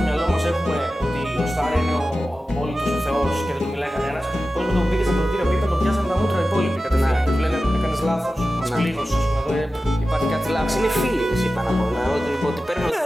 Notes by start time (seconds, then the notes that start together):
Already playing: B1 F#5
0.14 A3 D#4 F#4 E5
0.28 E2 E3 G#3 B3 D#4 G#4 D#5
0.52 C#5
0.65 E3 G#3 B3 D#4 G#4 D#5
0.79 E5
0.91 C#5
1.00 B1 E3 G#3 B3 D#4 G#4 B4
1.25 D#5
1.38 E3 G#3 B3 D#4 G#4 F#5
1.61 B3 D#4 G#4 B5
1.74 E2 E3 G#3 B3 D#4 G#4 C#6
2.00 G#5
2.12 E3 G#3 B3 D#4 G#4
2.48 B1 E3 G#3 B3 D#4 G#4
2.74 D#5
2.85 E3 G#3 B3 D#4 G#4
3.08 B3 D#4 G#4 C#5
3.22 E2 E3 G#3 B3 D#4 G#4 B4
3.60 E3 G#3 B3 D#4 G#4
3.84 G#4
3.96 B1 E3 G#3 B3 D#4 G#4
4.22 C#5
4.33 E3 G#3 B3 D#4 G#4
4.56 B3 D#4 G#4 B4
4.69 G#1 D3 F#3 B3 F#4 G#4
4.92 F#4
5.06 D3 F#3 B3 F#4 G#4
5.43 C#2 C#3 A3 B3 F4 A4 C#5
5.67 D5
5.80 C#3 A3 B3 F4 A4
6.03 B3 F4 A4 C#5
6.16 F#2 C#3 E3 A3 C#4 F#4
6.54 C#3 E3 A3 C#4 F#4
6.77 E5
6.90 C#2 C#3 E3 A3 C#4 F#4 E5
7.13 F#5
7.27 C#3 E3 A3 C#4 F#4 E5
7.50 A3 C#4 F#4 D#5
7.63 B1 B2 F#3 A3 D4 F#4 D5
8.01 B2 F#3 A3 D4 F#4
8.24 C5
8.37 A#1 D3 F3 A#3 D4 G#4 D5
8.61 E5
8.74 D3 F3 A#3 D4 G#4 E5
8.97 A#3 D4 G#4 D5
9.10 A1 C#3 E3 A3 C#4 G#4 C#5
9.47 B1 C#3 E3 A3 C#4 G#4
9.72 A4
9.84 A1 C#3 E3 A3 C#4 G#4 A4
10.08 C#5
10.20 G#1 C#3 E3 A3 C#4 G#4
10.45 A3 C#4 G#4 B4
10.58 F#1 C#3 E3 A3 C#4 F#4
10.81 A4
10.94 C#3 E3 A3 C#4 F#4 G#4
11.18 F#4
11.31 B1 B2 F#3 A3 D#4 F#4
11.56 C#5
11.68 B2 F#3 A3 D#4 F#4
11.91 A3 D#4 F#4 B4
12.04 E2 E3 G#3 B3 D#4 G#4
12.41 E3 G#3 B3 D#4 G#4
12.57 C#5
12.64 D#5
12.77 B1 E3 G#3 B3 D#4 G#4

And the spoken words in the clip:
μυαλό μας έχουμε ότι ο star είναι ο απόλυτος ο Θεός και δεν του μιλάει κανένας. Πώς με τον μπήκες στα αποδητήρια που είπαν τον πιάσανε τα μούτρα οι υπόλοιποι κατευθείαν Ναι. και του λένε έκανες λάθος. Μας Ναι. πλήγωσες, ας πούμε. Εδώ ε, υπάρχει κάτι Εντάξει, λάθο. είναι φίλοι ρε, εσύ πάνω απ' όλα. Ότι, ότι παίρνουν. Ναι,